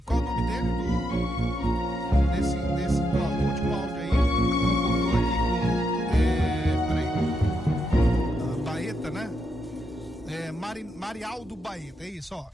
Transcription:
0.09 A#1 A#2 F3 A#3 C#4 F4 A#4 F5 A#5, taiko
0.36 A#1 A#2 A#3
0.61 A#1 A#2 F3
0.85 A#1 A#2 A#3 B3 B5, taiko
1.11 A#1 A#2 C#4 C#6
1.37 A#1 A#2 A#3
1.61 A#1 A#2 F3 A#3 A#5
2.11 C#2 C#3 F3 C#4 G#4 F5, taiko
2.38 C#2 C#3 G#3
2.63 C#2 C#3 F3
2.88 C#2 C#3 G#3
3.12 C#2 C#3 G#3 C#4 G#5
3.38 C#2 C#3 G#3
3.62 C#2 C#3 F3
4.12 A#1 A#2 F3 A#3 C#4 F4 A#4 C#6, taiko
4.37 A#1 A#2 A#3
4.62 A#1 A#2 F3
4.87 A#1 A#2 A#3
5.11 A#1 A#2 A#3 C#4 A#5
5.37 A#1 A#2 A#3
5.62 A#1 A#2 F3 G#3 G#5
5.79 A#3 A#5
5.96 G#3 G#5
6.12 D#2 D#3 F#3 A#3 D#4 F#4 D#5 F#5, taiko
6.39 D#2 D#3 F#3, taiko low
6.64 D#2 D#3, taiko low
6.90 D#2 D#3 F#3
7.15 D#2 D#3 A#3
7.41 D#2 D#3 F#3, taiko low-mid
7.67 D#2 D#3, taiko mid
7.91 A#1 A#2 F3 A#3 C#4 F4 A#4 A#5, taiko, tam-tam
7.95 F5

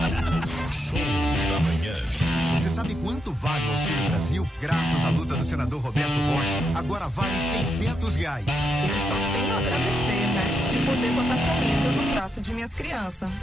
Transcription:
0.09 E2
0.32 E2
0.95 D3
1.35 G2
1.59 E2
2.21 E2
2.60 E2
2.84 E2
3.46 D3
3.85 G2
4.09 E2
4.72 E2
5.11 E2
5.34 E2
5.97 D3
6.35 G2
6.61 E2
7.22 E2
7.62 E2
7.86 E2
8.48 D3
8.88 G2
9.10 G2
9.72 E2 B2
10.10 E2 B2
10.34 E2 C#3
10.72 E2 C#3
10.96 E2 B2
11.36 E2 B2
11.59 E2 C#3
11.98 E2 C#3

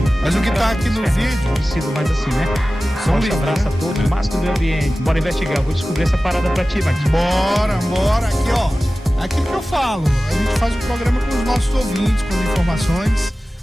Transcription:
Already playing: A#1 G#3 C4 C#4 F4 C5
0.06 D#5 A#5, kick, closed hi-hat, shaker
0.31 A#1 G#3 C4 C#4 F4 C5, open hi-hat, shaker
0.46 G#3 C4 C#4 F4, closed hi-hat
0.56 G#4, finger snap, kick, snare, closed hi-hat, shaker
0.71 G#3 C4 C#4 F4
0.81 F2, kick, open hi-hat, shaker
0.96 A#4, closed hi-hat
1.06 G#3 C4 C#4 F4, kick, closed hi-hat, shaker
1.20 A#1, snare, closed hi-hat
1.30 open hi-hat, shaker
1.46 G#3 C4 C#4 F4, finger snap, snare
1.56 finger snap, kick, snare, closed hi-hat, shaker
1.71 G#3 C4 C#4 F4, snare, closed hi-hat
1.81 G#3 C4 D#4 G4, open hi-hat, shaker
1.96 finger snap, snare
2.06 G#3 D#5 F5 D#6, kick, closed hi-hat, shaker
2.31 F1 G#3 C4 D#4 G4 C5, open hi-hat, shaker
2.46 G#3 C4 D#4 G4, closed hi-hat
2.56 G#4, finger snap, kick, snare, closed hi-hat, shaker
2.71 G#3 C4 D#4 G4
2.81 C2 A#4, open hi-hat, shaker
2.95 C5, snare, closed hi-hat
3.06 G#3 C4 D#4 G4, kick, closed hi-hat, shaker
3.21 closed hi-hat
3.31 F1 G#3 C4 D#4 G4, open hi-hat, shaker
3.45 G#3 C4 D#4 G4, snare
3.56 finger snap, kick, snare, closed hi-hat, shaker
3.70 F2, snare, closed hi-hat
3.80 open hi-hat, shaker
3.96 F1, finger snap, snare
4.06 D#5, kick, closed hi-hat, shaker
4.31 F1 G#3 C4 D#4 G4, open hi-hat, shaker
4.46 G#3 C4 D#4 G4, closed hi-hat
4.56 finger snap, kick, snare, closed hi-hat, shaker
4.71 G#3 C4 D#4 G4
4.81 C2, kick, open hi-hat, shaker
4.96 closed hi-hat
5.06 G#3 C4 D#4 G4, kick, closed hi-hat, shaker
5.20 snare, closed hi-hat
5.31 F1 G#3 C4 D#4 G4, open hi-hat, shaker
5.45 G#3 C4 D#4 G4, finger snap, snare
5.56 finger snap, kick, snare, closed hi-hat, shaker
5.70 F2, snare, closed hi-hat
5.81 open hi-hat, shaker
5.96 A#1, finger snap, snare
6.06 D#5 G#5 C6 C#6, kick, closed hi-hat, shaker
6.31 A#1 G#3 C4 C#4 F4 C5, open hi-hat, shaker
6.46 G#3 C4 C#4 F4, closed hi-hat
6.56 G#4, finger snap, kick, snare, closed hi-hat, shaker
6.71 G#3 C4 C#4 F4
6.81 F2 C5, open hi-hat, shaker
6.96 snare, closed hi-hat
7.06 G#3 C4 C#4 F4 A#4, kick, closed hi-hat, shaker
7.21 closed hi-hat
7.30 A#1 G#3 C4 C#4 F4 G#4, open hi-hat, shaker
7.45 G#3 C4 C#4 F4, snare
7.55 finger snap, kick, snare, closed hi-hat, shaker
7.71 A#2, snare, closed hi-hat
7.81 open hi-hat, shaker
7.96 A#1, finger snap, snare
8.05 kick, closed hi-hat, shaker
8.21 closed hi-hat
8.30 A#1 G#3 C4 C#4 F4, open hi-hat, shaker
8.46 G#3 C4 C#4 F4, closed hi-hat
8.55 finger snap, kick, snare, closed hi-hat, shaker
8.71 G#3 C4 C#4 F4, closed hi-hat
8.81 F2, kick, open hi-hat, shaker
8.96 closed hi-hat
9.06 G#3 C4 C#4 F4, kick, closed hi-hat, shaker
9.21 snare, closed hi-hat
9.31 D#2 G#3 C4 C#4 F4, finger snap, open hi-hat, shaker
9.45 G#3 C4 C#4 F4, finger snap, snare
10.05 G#3 G#4 F5 D#6, kick, closed hi-hat, crash, sub drop, shaker
10.31 F1 G#3 C4 D#4 G4 C5, open hi-hat, shaker
10.46 G#3 C4 D#4 G4, closed hi-hat
10.56 A#4, finger snap, kick, snare, closed hi-hat, shaker
10.71 G#3 C4 D#4 G4
10.80 C2 G#4, open hi-hat, shaker
10.96 snare, closed hi-hat
11.05 G#3 C4 D#4 G4 G#4, kick, closed hi-hat, shaker
11.21 F1, closed hi-hat
11.31 G#3 C4 D#4 G4, open hi-hat, shaker
11.45 G#3 C4 D#4 G#4, snare, closed hi-hat
11.56 finger snap, kick, snare, closed hi-hat, shaker
11.71 snare, closed hi-hat
11.81 open hi-hat, shaker
11.96 finger snap, snare, closed hi-hat
12.06 G#4 D#5, kick, closed hi-hat, shaker
12.31 F1 G#3 C4 D#4 G4 C5, open hi-hat, shaker
12.46 G#3 C4 D#4 G4, closed hi-hat
12.56 A#4, finger snap, kick, snare, closed hi-hat, shaker
12.71 G#3 C4 D#4 G4
12.81 C2 G#4, kick, open hi-hat, shaker
12.96 closed hi-hat
13.06 G#3 C4 D#4 G4 C5, kick, closed hi-hat, shaker
13.21 F1, snare, closed hi-hat

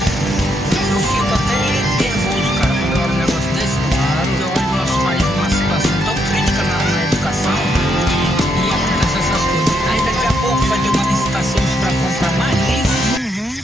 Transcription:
Already playing: G3 A#3 D4 G4
0.04 G1 G2, kick, ride
0.38 G1 D3 G3, kick, ride
0.69 G1 G3 A#3 G4, snare, ride
1.02 G1 A#3 G4 C5, ride
1.20 D5
1.34 G1 D4 G4, kick, ride
1.53 F5
1.66 G3 D4 G5, ride
1.84 C6
1.98 G1 A#3 D6, snare, ride
2.30 G3 D4, ride
2.63 C2 C3, kick, ride
2.95 C2 G3 C4, kick, ride
3.28 C2 C4 E4, snare, ride
3.60 C2 E4 C5, snare, ride
3.91 C2 G4 C5, kick, ride
4.23 C4 G4, ride
4.54 C2 E4 A4, snare, ride
4.72 D5
4.86 C4 G4 C5, ride
5.05 F5
5.19 G1 G2 D5, kick, ride
5.38 G5
5.50 G1 D3 G3 F5, kick, ride
5.70 G5
5.83 G1 G3 B3 F5, snare, ride
6.01 A5
6.15 G1 B3 G4 G5, ride
6.32 A5
6.47 G1 D4 G4 G5, kick, ride
6.80 G3 D4 G5, ride
7.10 G1 B3, snare, ride
7.43 G3 D4 D5 F5, ride
7.75 F1 F2 C5 F5, kick, ride
8.07 F1 C3 F3 C5 F5, kick, ride
8.24 snare
8.38 F1 F3 A3 A4 D5, snare, ride
8.71 F1 A3 F4 A4 D5, snare, ride
9.02 F1 C4 F4 A4 D5, kick, ride
9.35 F3 C4 C5, ride
9.66 D1 A3, snare, ride
9.98 F3 C4, ride
10.30 C2 C3, kick, ride
10.61 C2 G3 C4, kick, ride
10.93 C2 C4 E4, snare, ride
11.24 C2 E4 C5, ride
11.56 C2 G4 C5, kick, ride
11.88 C4 G4, ride
12.20 C2 E4, snare
12.37 high tom
12.52 C4 G4, mid tom
12.69 floor tom
12.83 C2 C3 G3 C4 E4 G4 C5, kick, crash
12.87 G4 C5 G5

